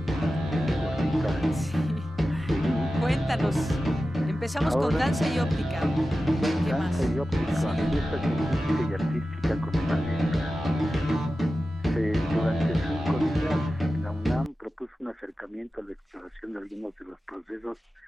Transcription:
Already playing: F3 C4 D4 A4
0.08 D1 D2, kick
0.22 floor tom, high conga
0.52 floor tom
0.68 C2 C3, kick
0.98 floor tom
1.13 mid tom
1.27 C2 C3, kick, high conga
1.43 floor tom, mid tom, low conga
1.73 floor tom, high conga
1.88 high conga, low conga
2.18 B4, kick, floor tom
2.48 D1 D2, kick
2.63 floor tom, high conga
2.94 floor tom
3.08 C2 C3, kick
3.39 floor tom
3.55 mid tom
3.69 C2 C3, kick
3.85 floor tom, mid tom
4.15 floor tom, high conga
4.30 high conga, low conga
4.61 kick, floor tom
4.90 D1 D2, kick
5.05 floor tom, high conga
5.21 snare
5.36 floor tom
5.50 C2 C3, kick, high conga, low conga
5.81 floor tom
5.96 mid tom
6.11 C2 C3, kick, high conga
6.26 floor tom, mid tom, low conga
6.42 F1 F2, snare
6.56 floor tom, high conga
6.72 high conga, low conga
7.02 E3 B3 E4, kick, floor tom
7.32 E1 E2, kick
7.46 floor tom, high conga
7.78 floor tom
7.92 D1 D2, kick
8.23 floor tom
8.38 mid tom
8.52 D2 D3, kick, high conga
8.68 floor tom, mid tom, low conga
8.98 floor tom, high conga
9.13 high conga, low conga
9.44 kick, floor tom
9.74 E1 E2, kick
9.88 floor tom, high conga
10.19 floor tom
10.33 D1 D2, kick, low conga
10.65 floor tom
10.80 mid tom
10.93 D2 D3, kick, high conga
11.08 floor tom, mid tom, low conga
11.39 floor tom, high conga
11.54 high conga, low conga
11.83 D4, kick, floor tom
12.14 E1 E2, kick
12.30 floor tom, high conga
12.60 floor tom
12.74 D1 D2, kick
13.06 floor tom
13.21 mid tom
13.35 D2 D3, kick, high conga
13.50 floor tom, mid tom
13.80 floor tom, high conga
13.96 high conga, low conga
14.25 kick, floor tom

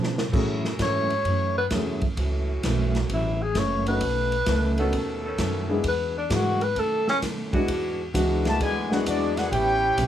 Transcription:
Already playing: B2 C#3 F3 B3 D4
0.04 snare
0.18 snare
0.31 F#2 A2 E3 F#3 A3 C#4 E4 F#4 G#4 A4, kick, crash
0.36 C#4
0.65 snare
0.79 F#2 G#2 E3 A3 C#4 C#5, kick, snare, hi-hat pedal, ride
1.10 ride
1.25 F#2 E3 A3 C#4, kick, ride
1.58 B4
1.70 E2 F#2 E3 F#3 A3 C#4 E4 G#4, kick, snare, hi-hat pedal, ride
2.01 kick, ride
2.16 C#2 F#2 E3 A3 C#4 F#4, kick, ride
2.63 B1 F#2 E3 A3 C#4, kick, snare, hi-hat pedal, ride
2.95 snare, ride
3.09 A1 F#2 E3 A3 C#4, kick, ride
3.14 E4
3.42 G#4
3.55 F#1 F#2 E3 A3 C#4 C#5, kick, snare, hi-hat pedal, ride
3.87 A3 B3 C#4 D#4 F#4 B4, ride
4.01 B1 B2 D#3 A3 C#4, kick, ride
4.32 ride
4.46 C#2 B2 D#3 A3 C#4, kick, snare, hi-hat pedal, ride
4.78 D#3 A3 B3 C#4 D#4 F#4 A4, ride
4.93 D#2 B2 D#3 A3 C#4, kick, ride
5.23 D#3 B3 C#4 A4
5.38 F#2 B2 D#3 A3 C#4, kick, snare, hi-hat pedal, ride
5.69 G#3 B3 D4 E4 G#4
5.84 E2 E3 G#3 D4 F#4, kick, ride
5.88 B4
6.18 D4
6.30 G#2 E3 G#3 D4 F#4, kick, snare, hi-hat pedal, ride
6.34 F#4
6.61 B4, ride
6.74 B2 D#3 A3 C#4, kick, ride
6.79 A4
7.08 C#4, snare
7.22 B2 D#3 A3 C#4, kick, snare, hi-hat pedal, ride
7.52 E3 G#3 B3 D4 E4 F#4, kick, ride
7.68 E2 E3 G#3 D4 F#4, kick, ride
8.14 C#2 E3 G#3 B3 D4 E4 F#4, kick, hi-hat pedal, ride
8.44 A3, snare, ride
8.49 F#4 B4 D5 A5
8.60 D2 B2 D3 E3 G#3 D4 F#4 B4 D5 G#5, kick, ride
8.91 G#3 B3 D4 E4 F#4 G#4 B4 F#5, snare
9.06 E2 E3 G#3 B3 D4 F#4 G#4 D5, kick, hi-hat pedal, ride
9.37 B3 D4 F#4 G#4 B4 F#5, snare, ride
9.51 A1 A2 G3 B3 C#4 E4 G4 B4 C#5 G5, kick, ride
9.97 B1 A2 G3 B3 C#4, kick, hi-hat pedal, ride

